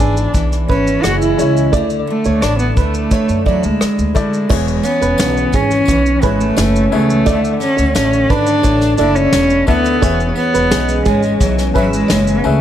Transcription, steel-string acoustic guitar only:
Already playing: E2 E4
0.34 E3
0.68 E4
1.03 G#3
1.38 C#4
1.74 D3
2.07 D4
2.42 E4
2.77 D4
3.11 A3
3.46 E4
4.15 D4
4.49 E2
4.83 C#4
5.54 C#4
5.88 E3
6.22 E4
6.58 C#4
7.26 D3
7.60 D4
7.96 A3
8.30 D4
8.64 A3
8.99 E4
9.68 A3
10.03 E2
10.37 C#4
10.72 G#3
11.06 C#4
11.41 E3
11.75 E4
12.10 C#4

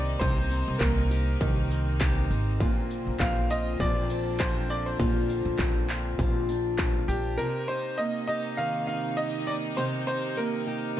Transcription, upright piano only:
Already playing: D5
0.19 C5
0.79 A#4
3.20 F5
3.51 D#5
3.80 D5
4.40 C5
4.70 D5
4.86 C5
7.08 G4
7.38 A#4
7.68 C5
7.98 D#5
8.28 D#5
8.57 F5
8.87 F5
9.17 D#5
9.47 D5
9.77 C5
10.07 C5
10.37 A#4

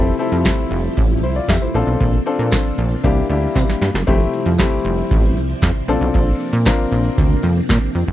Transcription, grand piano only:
Already playing: C4 E4 G4 A4
0.19 C4 E4 G4 A4
1.23 E4 C5
1.36 F4 D5
1.49 G4 E5
1.62 E4 C5
1.74 C4 D4 F4 A4
2.26 C4 D4 F4 A4
3.04 A#3 D4 E4 G4
3.29 A#3 D4 E4 G4
4.07 A3 C4 E4 G4
4.59 A3 C4 E4 G4
5.88 C4 D4 F4 A4
6.66 C4 D4 F4 A#4

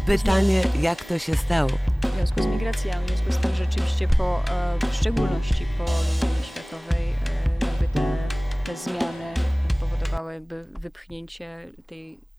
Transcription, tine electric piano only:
2.37 E3 A3 C#4 F#4
5.16 D3 B3 C#4 F#4
7.95 D3 B3 C#4 F#4

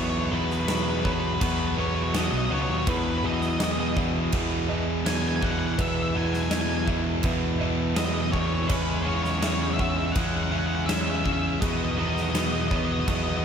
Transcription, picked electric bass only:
Already playing: E2
0.31 E2
1.41 E2
2.32 B1
2.51 C#2
2.69 D#2
2.88 E2
3.24 E2
4.33 E2
5.79 E2
6.15 E2
7.24 E2
8.70 E2
9.07 E2
10.16 E2
11.62 E2
11.97 E2
13.08 E2

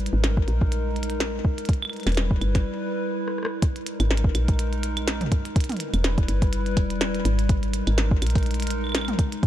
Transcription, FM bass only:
0.13 G#1
0.48 A#1
2.07 E1
2.41 G1
4.00 G#1
4.35 A#1
5.94 E1
6.28 G1
6.77 E1
7.25 G#1
7.87 G#1
8.22 A#1

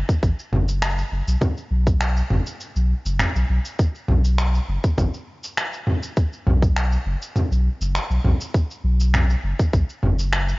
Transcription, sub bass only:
0.23 A1
0.52 F#1
1.12 F#1
1.27 B1
1.71 B1
2.30 F#1
2.76 B1
3.05 F#1
3.35 B1
3.49 B1
4.09 B1
4.69 F#1
4.98 A1
6.47 B1
7.06 F#1
7.51 B1
7.81 F#1
8.10 B1
8.25 B1
8.84 B1
9.44 F#1
9.73 B1
10.03 F#1

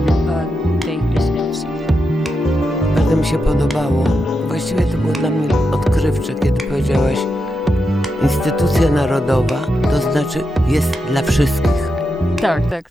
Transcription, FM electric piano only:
Already playing: E3 C#4 D#4 F#4 G#4
0.06 D#3 A#3 D4 F4
0.11 G4
1.14 D#3 A#3 D4 F4
1.19 G4
1.34 D#3 A#3 D4 F4
1.39 G4
2.25 F4 A#4
2.45 G4 C5
2.62 A4 D5
2.81 A#4 D#5
2.96 A2 A3 C#4 G#4
3.01 A4
3.07 B4
4.04 A2 A3 C#4 G#4
4.09 B4
4.24 A2 A3 C4 G#4
4.28 B4
4.32 C#4
5.49 G3 D4 F#4 A4
5.53 B4
6.93 G3 D4 F#4 A4
6.98 B4
7.13 G3 D4 F#4 A4
7.17 B4
8.23 C#5 F#5
8.40 D5 G5
8.60 A4 D5
8.74 E3 E4 F#4 G#4
8.78 D#5
9.82 E3 E4 F#4 G#4
9.87 D#5
10.02 E3 E4 F#4 G#4
10.06 D#5
11.63 D#3 D#4 F4 G4
11.67 D5

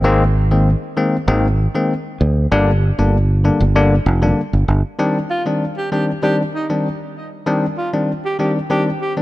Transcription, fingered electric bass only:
Already playing: G#1
1.28 G#1
2.21 D2
2.52 G1
2.99 G1
3.60 G1
4.06 F1
4.53 G1
4.68 G1

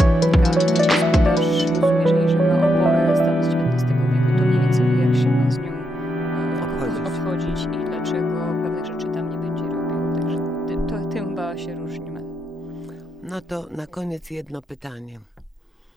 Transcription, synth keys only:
0.00 C#5
0.22 B4
0.56 C#5
0.79 D5
1.02 E5
1.26 D5
1.37 B4
1.83 C#5
2.05 B4
2.40 C#5
2.62 D5
2.86 E5
3.08 D5
3.20 E5

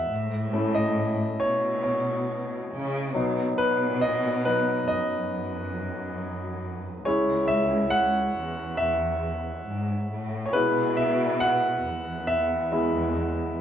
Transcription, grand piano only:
Already playing: E5 F#5
0.53 A3 C#4 E4
0.75 D#5
1.40 C#5
1.83 C#5
3.14 F#3 B3 D#4
3.58 B4
4.01 D#5
4.45 F#3 B3 D#4 B4
4.88 D#5
7.05 G#3 C#4 E4 C#5
7.48 E5
7.90 F#5
8.77 E5
10.46 C#5
10.53 G#3 B3 E4 B4
10.97 E5
11.40 F#5
12.27 E5
12.72 G#3 B3 E4

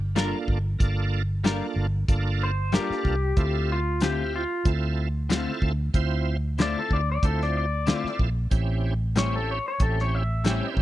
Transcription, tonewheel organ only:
0.15 A#3 D4 F4 A4
0.79 A#3 D4 F4 A4
1.43 A#3 D4 F4 A4
2.08 A#3 D4 F4 A4
2.72 A#3 D4 F4 A4
3.37 C4 E4 F4 A4
4.01 C4 E4 F4 G4
4.65 C4 E4 F4 A4
5.29 C4 E4 F4 A4
5.94 C4 E4 F4 C5
6.58 C4 E4 F4 A4
7.23 C4 E4 F4 C5
7.86 C4 E4 F4 A4
8.51 C4 C#4 E4 G4
9.15 C4 C#4 E4 G4
9.80 C4 C#4 E4 G4
10.45 C4 C#4 E4 G4

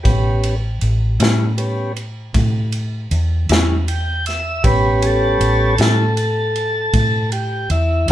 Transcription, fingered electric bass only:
0.05 A1
0.82 A1
1.20 A2
2.34 A2
3.11 E2
3.50 E2
4.64 A1
5.40 A1
5.79 A2
6.94 A2
7.70 E2

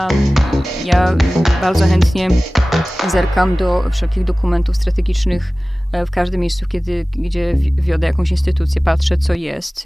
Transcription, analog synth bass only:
0.10 C#2
0.53 C#2
0.92 E2
1.35 E2
1.75 E2
2.30 B1
2.73 E2
3.12 G#1
5.32 F#1
7.52 C#2

